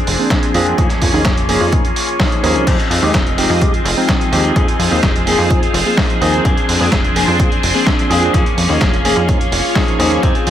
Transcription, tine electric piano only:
0.19 0.52 F3 medium
0.19 0.52 A#3 medium
0.19 0.52 C4 medium
0.19 0.52 D4 medium
0.19 0.52 G#4 medium
0.54 0.75 F3 medium
0.54 0.75 A#3 medium
0.54 0.75 C4 medium
0.54 0.76 D4 medium
0.54 0.76 G#4 loud
0.78 0.87 F3 medium
0.78 0.87 A#3 medium
0.78 0.87 C#4 medium
0.78 0.87 D#4 medium
0.78 0.87 G#4 loud
1.13 1.22 F3 medium
1.13 1.22 A#3 medium
1.13 1.22 C#4 medium
1.13 1.22 D#4 medium
1.13 1.23 G#4 medium
1.48 1.70 F3 medium
1.48 1.70 A#3 medium
1.48 1.70 C#4 medium
1.48 1.70 D#4 medium
1.48 1.70 G#4 medium
1.72 1.81 F3 medium
1.72 1.81 A#3 medium
1.72 1.82 C#4 medium
1.72 1.82 D#4 medium
1.72 1.82 G#4 medium
2.19 2.40 F3 medium
2.19 2.41 A#3 medium
2.19 2.41 C#4 medium
2.19 2.41 D#4 medium
2.19 2.41 G#4 loud
2.43 2.64 F3 medium
2.43 2.64 A#3 medium
2.43 2.64 C#4 medium
2.43 2.64 D#4 medium
2.43 2.64 G#4 loud
2.67 2.76 F3 medium
2.67 2.76 G#3 medium
2.67 2.76 C4 medium
2.67 2.76 D#4 medium
2.67 2.76 G4 loud
3.02 3.11 F3 medium
3.02 3.11 G#3 medium
3.02 3.11 C4 medium
3.02 3.12 D#4 medium
3.02 3.12 G4 loud
3.38 3.59 F3 medium
3.38 3.59 G#3 medium
3.38 3.59 C4 medium
3.38 3.59 D#4 medium
3.38 3.59 G4 medium
3.61 3.70 F3 medium
3.61 3.70 G#3 medium
3.61 3.71 C4 medium
3.61 3.71 D#4 medium
3.61 3.71 G4 loud
3.97 4.29 F3 medium
3.97 4.30 G#3 medium
3.97 4.30 C4 medium
3.97 4.30 D#4 medium
3.97 4.30 G5 medium
4.32 4.53 F3 medium
4.32 4.53 G#3 medium
4.32 4.53 C4 medium
4.32 4.53 D#4 medium
4.32 4.54 G4 loud
4.56 4.65 F3 medium
4.56 4.65 A#3 medium
4.56 4.65 C4 medium
4.56 4.65 D#4 medium
4.56 4.65 G#4 loud
4.91 5.00 F3 medium
4.91 5.00 A#3 medium
4.91 5.00 C4 medium
4.91 5.00 D#4 medium
4.91 5.00 G#4 loud
5.26 5.47 F3 medium
5.26 5.48 A#3 medium
5.26 5.48 C4 medium
5.26 5.48 D#4 medium
5.26 5.48 G#4 medium
5.50 5.59 F3 medium
5.50 5.59 A#3 medium
5.50 5.59 C4 medium
5.50 5.59 D#4 medium
5.50 5.60 G#4 loud
5.85 6.18 F3 medium
5.85 6.18 A#3 medium
5.85 6.19 C4 medium
5.85 6.19 D#4 medium
5.85 6.19 G#4 medium
6.21 6.42 F3 medium
6.21 6.42 A#3 medium
6.21 6.42 C4 medium
6.21 6.42 D#4 medium
6.21 6.43 G#4 loud
6.44 6.54 F3 medium
6.44 6.54 A#3 medium
6.44 6.54 C4 medium
6.44 6.54 D4 medium
6.44 6.54 G#4 loud
6.80 6.89 F3 medium
6.80 6.89 A#3 medium
6.80 6.89 C4 medium
6.80 6.89 D4 medium
6.80 6.89 G#4 medium
7.15 7.37 F3 medium
7.15 7.37 A#3 medium
7.15 7.37 C4 medium
7.15 7.37 D4 medium
7.15 7.37 G#4 medium
7.39 7.48 F3 medium
7.39 7.48 A#3 medium
7.39 7.48 C4 medium
7.39 7.48 D4 medium
7.39 7.49 G#4 loud
7.74 8.07 F3 medium
7.74 8.07 A#3 medium
7.74 8.07 C4 medium
7.74 8.07 D4 medium
7.74 8.08 G#4 medium
8.09 8.31 F3 medium
8.09 8.31 A#3 medium
8.09 8.31 C4 medium
8.09 8.31 D4 medium
8.09 8.31 G#4 loud
8.34 8.43 F3 medium
8.34 8.43 A#3 medium
8.34 8.43 C#4 medium
8.34 8.43 D#4 medium
8.34 8.43 G#4 medium
8.70 8.78 F3 medium
8.70 8.78 A#3 medium
8.70 8.78 C#4 medium
8.70 8.79 D#4 medium
8.70 8.79 G#4 medium
9.05 9.26 F3 medium
9.05 9.26 A#3 medium
9.05 9.26 C#4 medium
9.05 9.26 D#4 medium
9.05 9.26 G#4 medium
9.28 9.37 F3 medium
9.28 9.37 A#3 medium
9.28 9.37 C#4 medium
9.28 9.38 D#4 medium
9.28 9.38 G#4 medium
9.75 9.97 F3 medium
9.75 9.97 A#3 medium
9.75 9.97 C#4 medium
9.75 9.97 D#4 medium
9.75 9.97 G#4 loud
9.99 10.20 F3 medium
9.99 10.20 A#3 medium
9.99 10.20 C#4 medium
9.99 10.20 D#4 medium
9.99 10.21 G#4 loud
10.23 10.32 F3 medium
10.23 10.32 G#3 medium
10.23 10.32 C4 medium
10.23 10.32 D#4 medium
10.23 10.32 G4 loud

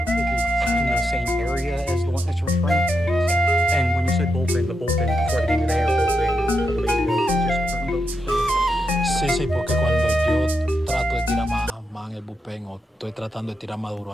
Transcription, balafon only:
0.00 0.27 F5 medium
0.07 0.47 A#3 medium
0.27 0.87 G5 medium
0.47 1.07 F5 medium
0.67 1.07 A#3 medium
0.87 1.47 D#5 medium
1.28 1.68 F4 medium
1.68 2.28 F5 medium
1.88 2.28 F4 medium
2.28 2.68 G5 medium
2.47 2.88 F3 medium
2.68 3.28 C5 medium
3.08 3.48 F4 medium
3.48 3.88 G#4 medium
4.08 4.48 F3 medium
4.48 4.88 F4 medium
4.48 5.08 G4 medium
4.88 5.28 D#3 medium
4.98 5.17 F5 medium
5.08 5.26 D#5 medium
5.18 5.37 F5 medium
5.28 5.46 D#5 medium
5.38 5.57 D5 medium
5.48 5.88 D#4 medium
5.48 5.67 D#5 medium
5.58 5.77 F5 medium
5.68 5.87 D#5 medium
5.78 5.97 D5 medium
5.88 6.08 G4 medium
5.88 6.07 C5 medium
5.98 6.17 A#4 medium
6.08 6.27 G#4 medium
6.18 6.37 A#4 medium
6.29 6.47 G#4 medium
6.38 6.57 G4 medium
6.48 6.88 A#3 medium
6.48 6.67 G#4 medium
6.58 6.77 A#4 medium
6.68 6.87 G#4 medium
6.78 6.97 G4 medium
6.88 7.07 F4 medium
6.88 7.28 A#4 medium
6.98 7.17 D#4 medium
7.08 7.27 F4 medium
7.18 7.37 G4 medium
7.29 7.68 F3 medium
7.48 8.08 C5 medium
7.88 8.28 F4 medium
8.28 8.68 G#4 medium
8.88 9.28 F3 medium
9.28 9.68 F4 medium
9.28 9.88 G4 medium
9.69 10.08 D#3 medium
9.89 10.48 A#4 medium
10.28 10.68 D#4 medium
10.68 10.88 G4 medium
11.28 11.68 A#3 medium

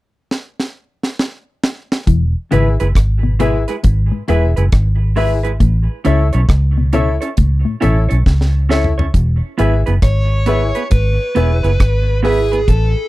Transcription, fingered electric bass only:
2.08 2.33 E1 loud
2.53 2.78 G#1 medium
2.81 2.95 F#1 medium
2.96 3.64 G#1 medium
3.85 4.10 G#1 loud
4.29 4.54 E1 loud
4.58 4.72 F#1 medium
4.73 5.57 G#1 medium
5.61 5.86 A1 loud
6.06 6.31 C#2 medium
6.35 6.48 B1 medium
6.49 7.17 C#2 medium
7.39 7.63 C#2 medium
7.83 8.08 A1 loud
8.12 8.25 B1 medium
8.27 9.11 C#2 medium
9.15 9.40 E1 loud
9.60 9.85 G#1 medium
9.88 10.02 F#1 medium
10.03 10.71 G#1 medium
10.92 11.17 G#1 loud
11.36 11.61 E1 medium
11.64 11.78 F#1 medium
11.80 12.64 G#1 medium
12.69 12.94 A1 medium

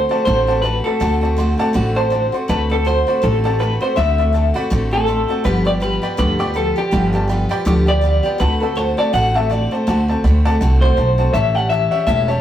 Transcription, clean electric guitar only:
0.00 0.24 C5 loud
0.25 0.62 C5 medium
0.62 0.85 B4 medium
0.84 1.55 A4 medium
1.96 2.31 C5 medium
2.50 2.70 B4 loud
2.72 2.86 A4 medium
2.87 3.25 C5 loud
3.23 3.61 A4 medium
3.60 3.81 B4 medium
3.82 3.96 C5 medium
3.97 4.52 E5 loud
4.93 5.45 A4 loud
5.45 5.66 B4 loud
5.67 5.72 D5 loud
5.82 6.18 B4 loud
6.19 6.53 B4 loud
6.57 6.77 A4 medium
6.78 7.47 G4 medium
7.88 8.40 D5 loud
8.40 8.61 B4 loud
8.61 8.77 A4 medium
8.77 8.98 C5 loud
8.98 9.12 D5 medium
9.14 9.36 F#5 loud
9.36 9.51 E5 loud
9.51 9.72 D5 medium
9.72 10.45 C5 medium
10.81 11.33 C5 loud
11.34 11.55 E5 loud
11.55 11.69 F#5 loud
11.70 12.06 E5 loud
12.07 12.28 E5 loud
12.28 12.40 C#5 loud

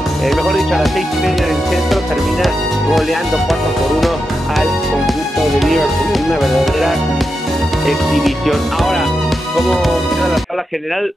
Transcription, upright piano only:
0.00 0.32 D#3 medium
0.00 0.32 D#4 medium
0.00 0.32 F#4 medium
0.00 0.34 A#4 medium
0.00 0.34 C#5 medium
0.32 1.08 D#3 medium
0.32 1.18 D#4 medium
0.32 1.18 F#4 medium
0.32 1.18 B4 medium
0.32 1.18 D#5 medium
1.38 2.24 D#4 medium
1.38 2.24 F#4 medium
1.38 2.24 B4 medium
1.38 2.25 C#5 medium
2.44 3.20 G#2 medium
2.44 3.30 F#4 medium
2.44 3.30 G#4 medium
2.44 3.30 B4 medium
2.44 3.30 D#5 medium
3.49 4.35 F#4 medium
3.49 4.35 G#4 medium
3.49 4.36 B4 medium
3.49 4.36 F#5 medium
4.56 5.41 F#4 medium
4.56 5.41 G#4 medium
4.56 5.41 A#4 medium
4.56 5.42 C#5 medium
5.61 6.47 F#4 medium
5.61 6.47 G#4 medium
5.61 6.48 A#4 medium
5.61 6.48 D#5 medium
6.66 7.43 D#3 medium
6.66 7.52 D#4 medium
6.66 7.52 F#4 medium
6.66 7.53 A#4 medium
6.66 7.53 C#5 medium
7.72 8.58 D#4 medium
7.72 8.58 F#4 medium
7.72 8.59 A#4 medium
7.72 8.59 D#5 medium
8.78 9.54 D#3 medium
8.78 9.64 D#4 medium
8.78 9.64 F#4 medium
8.78 9.65 B4 medium
8.78 9.64 D#5 medium
9.85 10.44 D#4 medium
9.85 10.44 F#4 medium
9.85 10.44 B4 medium
9.85 10.44 D#5 medium

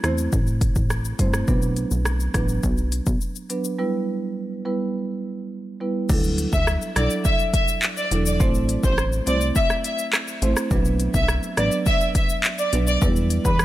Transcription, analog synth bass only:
0.04 0.29 E2 medium
0.33 0.70 A1 loud
0.76 1.14 A1 medium
1.19 1.44 G1 loud
1.48 1.86 B1 loud
1.91 2.29 B1 medium
2.34 2.60 A1 medium
2.63 3.01 B1 loud
3.07 3.19 B1 medium
6.10 6.47 D2 loud
6.53 6.78 D2 loud
6.96 7.09 B1 medium
8.11 8.42 E1 loud
8.40 8.78 A1 loud
8.84 9.21 A1 loud
9.27 9.52 C2 medium
10.42 10.55 A1 loud
10.71 11.09 B1 loud
11.14 11.39 B1 loud
11.58 11.70 A1 loud
12.73 12.98 B1 medium
13.02 13.39 E2 loud
13.45 13.64 E2 loud

